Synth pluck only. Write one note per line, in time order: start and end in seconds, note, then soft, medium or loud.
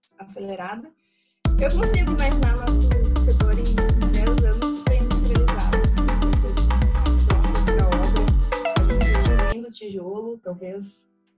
1.45 1.58 E4 medium
1.83 1.93 A4 loud
2.07 2.17 D4 medium
2.31 2.42 D4 medium
2.67 2.79 D4 medium
2.91 2.99 B4 medium
3.16 3.23 D4 medium
3.40 3.53 E4 medium
3.78 3.88 A4 loud
4.02 4.12 D4 medium
4.27 4.37 D4 medium
4.62 4.74 D4 medium
4.87 4.94 B4 medium
5.11 5.18 D4 medium
5.35 5.48 E4 medium
5.73 5.84 A4 loud
5.98 6.08 D4 medium
6.22 6.32 D4 medium
6.57 6.69 D4 medium
6.82 6.89 B4 medium
7.06 7.13 D4 medium
7.30 7.43 E4 medium
7.68 7.79 A4 loud
7.92 8.02 D4 medium
8.16 8.27 D4 medium
8.52 8.64 B4 medium
8.65 8.75 E5 medium
8.76 8.89 E4 loud
8.90 9.00 B4 medium
9.01 9.14 E5 medium
9.14 9.25 G4 medium
9.25 9.38 E4 medium